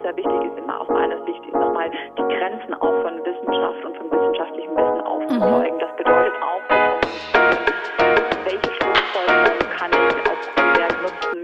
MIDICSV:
0, 0, Header, 1, 5, 480
1, 0, Start_track
1, 0, Key_signature, -6, "minor"
1, 0, Tempo, 645161
1, 1387, Time_signature, 4, 2, 24, 8
1, 8434, End_track
2, 0, Start_track
2, 0, Title_t, "Grand piano"
2, 0, Program_c, 0, 0
2, 179, Note_on_c, 0, 58, 79
2, 185, Note_on_c, 0, 61, 75
2, 189, Note_on_c, 0, 65, 72
2, 194, Note_on_c, 0, 68, 93
2, 285, Note_off_c, 0, 58, 0
2, 288, Note_off_c, 0, 61, 0
2, 290, Note_off_c, 0, 65, 0
2, 292, Note_off_c, 0, 68, 0
2, 659, Note_on_c, 0, 58, 83
2, 664, Note_on_c, 0, 61, 75
2, 670, Note_on_c, 0, 65, 73
2, 674, Note_on_c, 0, 68, 94
2, 765, Note_off_c, 0, 58, 0
2, 767, Note_off_c, 0, 61, 0
2, 770, Note_off_c, 0, 65, 0
2, 772, Note_off_c, 0, 68, 0
2, 1141, Note_on_c, 0, 58, 84
2, 1146, Note_on_c, 0, 61, 76
2, 1151, Note_on_c, 0, 65, 76
2, 1155, Note_on_c, 0, 68, 92
2, 1246, Note_off_c, 0, 58, 0
2, 1248, Note_off_c, 0, 61, 0
2, 1251, Note_off_c, 0, 65, 0
2, 1253, Note_off_c, 0, 68, 0
2, 1620, Note_on_c, 0, 58, 82
2, 1624, Note_on_c, 0, 61, 74
2, 1630, Note_on_c, 0, 66, 75
2, 1634, Note_on_c, 0, 70, 87
2, 1725, Note_off_c, 0, 58, 0
2, 1727, Note_off_c, 0, 61, 0
2, 1730, Note_off_c, 0, 66, 0
2, 1732, Note_off_c, 0, 70, 0
2, 2099, Note_on_c, 0, 58, 78
2, 2104, Note_on_c, 0, 61, 75
2, 2108, Note_on_c, 0, 66, 74
2, 2113, Note_on_c, 0, 70, 87
2, 2205, Note_off_c, 0, 58, 0
2, 2207, Note_off_c, 0, 61, 0
2, 2210, Note_off_c, 0, 66, 0
2, 2212, Note_off_c, 0, 70, 0
2, 2580, Note_on_c, 0, 58, 84
2, 2584, Note_on_c, 0, 61, 77
2, 2590, Note_on_c, 0, 66, 74
2, 2594, Note_on_c, 0, 70, 94
2, 2686, Note_off_c, 0, 58, 0
2, 2687, Note_off_c, 0, 61, 0
2, 2690, Note_off_c, 0, 66, 0
2, 2692, Note_off_c, 0, 70, 0
2, 3060, Note_on_c, 0, 58, 84
2, 3065, Note_on_c, 0, 61, 79
2, 3069, Note_on_c, 0, 66, 75
2, 3074, Note_on_c, 0, 70, 93
2, 3165, Note_off_c, 0, 58, 0
2, 3168, Note_off_c, 0, 61, 0
2, 3170, Note_off_c, 0, 66, 0
2, 3172, Note_off_c, 0, 70, 0
2, 3540, Note_on_c, 0, 59, 82
2, 3545, Note_on_c, 0, 63, 74
2, 3550, Note_on_c, 0, 68, 74
2, 3555, Note_on_c, 0, 71, 86
2, 3645, Note_off_c, 0, 59, 0
2, 3648, Note_off_c, 0, 63, 0
2, 3650, Note_off_c, 0, 68, 0
2, 3653, Note_off_c, 0, 71, 0
2, 4020, Note_on_c, 0, 59, 78
2, 4025, Note_on_c, 0, 63, 72
2, 4029, Note_on_c, 0, 68, 73
2, 4034, Note_on_c, 0, 71, 89
2, 4125, Note_off_c, 0, 59, 0
2, 4128, Note_off_c, 0, 63, 0
2, 4130, Note_off_c, 0, 68, 0
2, 4132, Note_off_c, 0, 71, 0
2, 4502, Note_on_c, 0, 59, 84
2, 4506, Note_on_c, 0, 63, 74
2, 4512, Note_on_c, 0, 68, 73
2, 4516, Note_on_c, 0, 71, 90
2, 4606, Note_off_c, 0, 59, 0
2, 4608, Note_off_c, 0, 63, 0
2, 4611, Note_off_c, 0, 68, 0
2, 4613, Note_off_c, 0, 71, 0
2, 4981, Note_on_c, 0, 59, 84
2, 4985, Note_on_c, 0, 63, 76
2, 4990, Note_on_c, 0, 68, 76
2, 4995, Note_on_c, 0, 71, 91
2, 5086, Note_off_c, 0, 59, 0
2, 5088, Note_off_c, 0, 63, 0
2, 5090, Note_off_c, 0, 68, 0
2, 5093, Note_off_c, 0, 71, 0
2, 5460, Note_on_c, 0, 58, 91
2, 5463, Note_on_c, 0, 63, 80
2, 5467, Note_on_c, 0, 65, 84
2, 5471, Note_on_c, 0, 66, 81
2, 5474, Note_on_c, 0, 70, 98
2, 5565, Note_off_c, 0, 58, 0
2, 5567, Note_off_c, 0, 63, 0
2, 5569, Note_off_c, 0, 65, 0
2, 5571, Note_off_c, 0, 66, 0
2, 5572, Note_off_c, 0, 70, 0
2, 5940, Note_on_c, 0, 58, 90
2, 5944, Note_on_c, 0, 63, 78
2, 5948, Note_on_c, 0, 65, 80
2, 5951, Note_on_c, 0, 66, 82
2, 5955, Note_on_c, 0, 70, 97
2, 6045, Note_off_c, 0, 58, 0
2, 6047, Note_off_c, 0, 63, 0
2, 6049, Note_off_c, 0, 65, 0
2, 6051, Note_off_c, 0, 66, 0
2, 6053, Note_off_c, 0, 70, 0
2, 6421, Note_on_c, 0, 66, 55
2, 6435, Note_on_c, 0, 70, 60
2, 6475, Note_off_c, 0, 66, 0
2, 6482, Note_off_c, 0, 70, 0
2, 6547, Note_on_c, 0, 58, 77
2, 6550, Note_on_c, 0, 63, 71
2, 6554, Note_on_c, 0, 65, 71
2, 6557, Note_on_c, 0, 66, 72
2, 6562, Note_on_c, 0, 68, 86
2, 6641, Note_off_c, 0, 58, 0
2, 6643, Note_off_c, 0, 63, 0
2, 6644, Note_off_c, 0, 65, 0
2, 6646, Note_off_c, 0, 66, 0
2, 6648, Note_off_c, 0, 68, 0
2, 6899, Note_on_c, 0, 58, 90
2, 6902, Note_on_c, 0, 63, 85
2, 6906, Note_on_c, 0, 65, 81
2, 6909, Note_on_c, 0, 66, 85
2, 6913, Note_on_c, 0, 70, 98
2, 7005, Note_off_c, 0, 58, 0
2, 7007, Note_off_c, 0, 63, 0
2, 7008, Note_off_c, 0, 65, 0
2, 7010, Note_off_c, 0, 66, 0
2, 7012, Note_off_c, 0, 70, 0
2, 7379, Note_on_c, 0, 58, 90
2, 7383, Note_on_c, 0, 61, 84
2, 7387, Note_on_c, 0, 65, 84
2, 7390, Note_on_c, 0, 68, 80
2, 7394, Note_on_c, 0, 70, 97
2, 7485, Note_off_c, 0, 58, 0
2, 7487, Note_off_c, 0, 61, 0
2, 7489, Note_off_c, 0, 65, 0
2, 7490, Note_off_c, 0, 68, 0
2, 7492, Note_off_c, 0, 70, 0
2, 7861, Note_on_c, 0, 58, 85
2, 7863, Note_on_c, 0, 61, 80
2, 7867, Note_on_c, 0, 65, 78
2, 7870, Note_on_c, 0, 68, 80
2, 7874, Note_on_c, 0, 70, 95
2, 7966, Note_off_c, 0, 58, 0
2, 7967, Note_off_c, 0, 61, 0
2, 7969, Note_off_c, 0, 65, 0
2, 7970, Note_off_c, 0, 68, 0
2, 7972, Note_off_c, 0, 70, 0
2, 8340, Note_on_c, 0, 68, 55
2, 8354, Note_on_c, 0, 70, 60
2, 8394, Note_off_c, 0, 68, 0
2, 8401, Note_off_c, 0, 70, 0
2, 8434, End_track
3, 0, Start_track
3, 0, Title_t, "808-style bass"
3, 0, Program_c, 1, 38
3, 0, Note_on_c, 1, 34, 83
3, 1358, Note_off_c, 1, 34, 0
3, 1387, Note_on_c, 1, 30, 83
3, 3277, Note_off_c, 1, 30, 0
3, 5227, Note_on_c, 1, 39, 109
3, 5595, Note_on_c, 1, 35, 92
3, 5606, Note_off_c, 1, 39, 0
3, 5787, Note_off_c, 1, 35, 0
3, 5946, Note_on_c, 1, 37, 98
3, 6048, Note_off_c, 1, 37, 0
3, 6187, Note_on_c, 1, 39, 102
3, 6481, Note_off_c, 1, 39, 0
3, 6554, Note_on_c, 1, 35, 97
3, 6644, Note_off_c, 1, 35, 0
3, 6907, Note_on_c, 1, 29, 96
3, 7099, Note_off_c, 1, 29, 0
3, 7147, Note_on_c, 1, 34, 117
3, 7441, Note_off_c, 1, 34, 0
3, 7515, Note_on_c, 1, 32, 88
3, 7707, Note_off_c, 1, 32, 0
3, 7866, Note_on_c, 1, 32, 95
3, 7968, Note_off_c, 1, 32, 0
3, 8108, Note_on_c, 1, 34, 115
3, 8300, Note_off_c, 1, 34, 0
3, 8434, End_track
4, 0, Start_track
4, 0, Title_t, "Swell"
4, 0, Program_c, 2, 103
4, 1387, Note_on_c, 2, 60, 80
4, 4267, Note_off_c, 2, 60, 0
4, 8434, End_track
5, 0, Start_track
5, 0, Title_t, "Drums"
5, 5227, Note_on_c, 9, 36, 112
5, 5227, Note_on_c, 9, 49, 112
5, 5227, Note_on_c, 9, 60, 83
5, 5227, Note_on_c, 9, 82, 68
5, 5301, Note_off_c, 9, 60, 0
5, 5302, Note_off_c, 9, 36, 0
5, 5302, Note_off_c, 9, 49, 0
5, 5302, Note_off_c, 9, 82, 0
5, 5356, Note_on_c, 9, 82, 52
5, 5430, Note_off_c, 9, 82, 0
5, 5465, Note_on_c, 9, 37, 99
5, 5468, Note_on_c, 9, 60, 77
5, 5469, Note_on_c, 9, 42, 81
5, 5469, Note_on_c, 9, 82, 58
5, 5539, Note_off_c, 9, 37, 0
5, 5543, Note_off_c, 9, 60, 0
5, 5544, Note_off_c, 9, 42, 0
5, 5544, Note_off_c, 9, 82, 0
5, 5593, Note_on_c, 9, 82, 75
5, 5595, Note_on_c, 9, 36, 88
5, 5667, Note_off_c, 9, 82, 0
5, 5669, Note_off_c, 9, 36, 0
5, 5706, Note_on_c, 9, 82, 72
5, 5708, Note_on_c, 9, 37, 90
5, 5780, Note_off_c, 9, 82, 0
5, 5783, Note_off_c, 9, 37, 0
5, 5835, Note_on_c, 9, 82, 62
5, 5909, Note_off_c, 9, 82, 0
5, 5945, Note_on_c, 9, 60, 51
5, 5948, Note_on_c, 9, 42, 70
5, 5948, Note_on_c, 9, 82, 53
5, 6020, Note_off_c, 9, 60, 0
5, 6023, Note_off_c, 9, 42, 0
5, 6023, Note_off_c, 9, 82, 0
5, 6072, Note_on_c, 9, 60, 69
5, 6074, Note_on_c, 9, 82, 79
5, 6076, Note_on_c, 9, 37, 98
5, 6147, Note_off_c, 9, 60, 0
5, 6149, Note_off_c, 9, 82, 0
5, 6151, Note_off_c, 9, 37, 0
5, 6185, Note_on_c, 9, 60, 79
5, 6187, Note_on_c, 9, 36, 99
5, 6190, Note_on_c, 9, 82, 78
5, 6259, Note_off_c, 9, 60, 0
5, 6262, Note_off_c, 9, 36, 0
5, 6264, Note_off_c, 9, 82, 0
5, 6316, Note_on_c, 9, 82, 59
5, 6391, Note_off_c, 9, 82, 0
5, 6426, Note_on_c, 9, 36, 102
5, 6427, Note_on_c, 9, 42, 75
5, 6427, Note_on_c, 9, 82, 55
5, 6500, Note_off_c, 9, 36, 0
5, 6501, Note_off_c, 9, 42, 0
5, 6501, Note_off_c, 9, 82, 0
5, 6553, Note_on_c, 9, 82, 71
5, 6554, Note_on_c, 9, 36, 92
5, 6628, Note_off_c, 9, 36, 0
5, 6628, Note_off_c, 9, 82, 0
5, 6667, Note_on_c, 9, 39, 92
5, 6670, Note_on_c, 9, 82, 74
5, 6741, Note_off_c, 9, 39, 0
5, 6744, Note_off_c, 9, 82, 0
5, 6797, Note_on_c, 9, 82, 58
5, 6872, Note_off_c, 9, 82, 0
5, 6906, Note_on_c, 9, 61, 65
5, 6908, Note_on_c, 9, 42, 75
5, 6908, Note_on_c, 9, 82, 57
5, 6981, Note_off_c, 9, 61, 0
5, 6983, Note_off_c, 9, 42, 0
5, 6983, Note_off_c, 9, 82, 0
5, 7033, Note_on_c, 9, 60, 67
5, 7035, Note_on_c, 9, 37, 100
5, 7036, Note_on_c, 9, 82, 82
5, 7107, Note_off_c, 9, 60, 0
5, 7109, Note_off_c, 9, 37, 0
5, 7110, Note_off_c, 9, 82, 0
5, 7146, Note_on_c, 9, 60, 85
5, 7147, Note_on_c, 9, 36, 118
5, 7147, Note_on_c, 9, 82, 69
5, 7221, Note_off_c, 9, 60, 0
5, 7221, Note_off_c, 9, 82, 0
5, 7222, Note_off_c, 9, 36, 0
5, 7276, Note_on_c, 9, 82, 54
5, 7351, Note_off_c, 9, 82, 0
5, 7386, Note_on_c, 9, 37, 101
5, 7388, Note_on_c, 9, 60, 78
5, 7390, Note_on_c, 9, 42, 76
5, 7390, Note_on_c, 9, 82, 55
5, 7460, Note_off_c, 9, 37, 0
5, 7462, Note_off_c, 9, 60, 0
5, 7465, Note_off_c, 9, 42, 0
5, 7465, Note_off_c, 9, 82, 0
5, 7514, Note_on_c, 9, 82, 74
5, 7515, Note_on_c, 9, 36, 95
5, 7589, Note_off_c, 9, 36, 0
5, 7589, Note_off_c, 9, 82, 0
5, 7627, Note_on_c, 9, 82, 72
5, 7629, Note_on_c, 9, 37, 94
5, 7701, Note_off_c, 9, 82, 0
5, 7703, Note_off_c, 9, 37, 0
5, 7755, Note_on_c, 9, 82, 58
5, 7830, Note_off_c, 9, 82, 0
5, 7866, Note_on_c, 9, 60, 50
5, 7868, Note_on_c, 9, 42, 72
5, 7868, Note_on_c, 9, 82, 54
5, 7941, Note_off_c, 9, 60, 0
5, 7943, Note_off_c, 9, 42, 0
5, 7943, Note_off_c, 9, 82, 0
5, 7992, Note_on_c, 9, 60, 70
5, 7995, Note_on_c, 9, 82, 80
5, 7997, Note_on_c, 9, 37, 97
5, 8067, Note_off_c, 9, 60, 0
5, 8069, Note_off_c, 9, 82, 0
5, 8071, Note_off_c, 9, 37, 0
5, 8106, Note_on_c, 9, 60, 75
5, 8108, Note_on_c, 9, 36, 91
5, 8110, Note_on_c, 9, 82, 78
5, 8181, Note_off_c, 9, 60, 0
5, 8182, Note_off_c, 9, 36, 0
5, 8185, Note_off_c, 9, 82, 0
5, 8237, Note_on_c, 9, 82, 60
5, 8311, Note_off_c, 9, 82, 0
5, 8349, Note_on_c, 9, 42, 78
5, 8349, Note_on_c, 9, 82, 55
5, 8423, Note_off_c, 9, 42, 0
5, 8423, Note_off_c, 9, 82, 0
5, 8434, End_track
0, 0, End_of_file